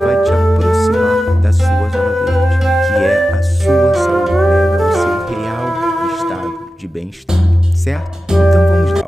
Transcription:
Already playing: oud G3, ney G4
0.11 darbuka ka
0.26 oud A3, ney A4, darbuka dum
0.60 oud A3, ney A4
0.93 oud B3, ney B4, darbuka tek
1.12 darbuka ka
1.27 darbuka dum
1.59 oud C4, ney C5, darbuka ka
1.93 oud B3, ney B4, darbuka tek
2.11 darbuka ka
2.27 oud C4, ney C5, darbuka dum
2.34 ney B4
2.43 ney C5
2.61 oud C4, ney C5
2.95 ney D5, darbuka tek
3.12 darbuka ka
3.28 darbuka dum
3.60 oud G3, darbuka ka
3.65 ney G4
3.94 oud F3, ney F4, darbuka tek
4.12 darbuka ka
4.26 oud G3, ney G4, darbuka dum
4.78 ney A4
4.88 oud G3
4.94 oud F3, ney F4, darbuka tek
5.13 darbuka ka
5.20 ney F4
5.27 oud E3, ney E4
5.35 oud E3
5.43 oud E3
5.51 oud E3
5.59 oud E3
5.67 oud E3
5.75 oud E3
5.82 oud E3
5.89 oud E3
5.98 oud E3
6.04 oud E3
6.12 oud E3
6.19 oud E3
6.27 oud E3
6.35 oud E3
6.43 oud E3
7.29 riq, darbuka dum
7.63 riq
7.96 darbuka tek
8.13 riq, darbuka ka
8.29 oud G3, ney G4, riq, darbuka dum
8.63 darbuka ka
8.95 oud A3, ney A4, riq, darbuka tek

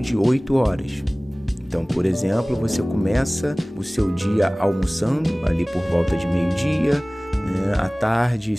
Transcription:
Already playing: tine electric piano A3 C#4 D4 F#4
0.04 snare, closed hi-hat
0.24 snare, closed hi-hat
0.65 fingered electric bass C#2, kick, closed hi-hat
0.89 closed hi-hat
1.07 kick, closed hi-hat
1.48 fingered electric bass B1, kick, closed hi-hat
1.70 closed hi-hat
1.89 fingered electric bass B2, snare, closed hi-hat
2.13 tine electric piano A4 D5
2.31 tine electric piano G#4 C#5, open hi-hat
2.54 fingered electric bass D#2, tine electric piano E4 A4, closed hi-hat
2.69 fingered electric bass E2, tine electric piano G#3 B3 D4, closed hi-hat
2.76 tine electric piano F4
2.82 tine electric piano F#4
3.15 kick, closed hi-hat
3.38 closed hi-hat
3.57 snare, closed hi-hat
3.81 closed hi-hat
3.98 fingered electric bass F#2, clean electric guitar E4 G#4, kick, closed hi-hat
4.21 clean electric guitar G#4 B4, closed hi-hat
4.40 clean electric guitar B4 D5, closed hi-hat
4.63 clean electric guitar G#4 B4
4.83 fingered electric bass E2, kick, closed hi-hat
5.06 fingered electric bass E3, closed hi-hat
5.24 fingered electric bass E2, alto saxophone B4, snare, closed hi-hat
5.47 kick, closed hi-hat
5.66 alto saxophone C#5, open hi-hat
5.88 fingered electric bass F2, closed hi-hat
6.05 fingered electric bass F#2, tine electric piano C#4 A4, kick, closed hi-hat
6.09 tine electric piano E4 G#5
6.32 closed hi-hat
6.51 closed hi-hat
6.72 closed hi-hat
6.92 alto saxophone A4, snare, closed hi-hat
7.33 fingered electric bass G#2, kick, closed hi-hat
7.56 closed hi-hat
7.75 alto saxophone C#5, kick, closed hi-hat

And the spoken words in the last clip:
de 8 horas. Então, por exemplo, você começa o seu dia almoçando ali por volta de meio-dia, né? à tarde,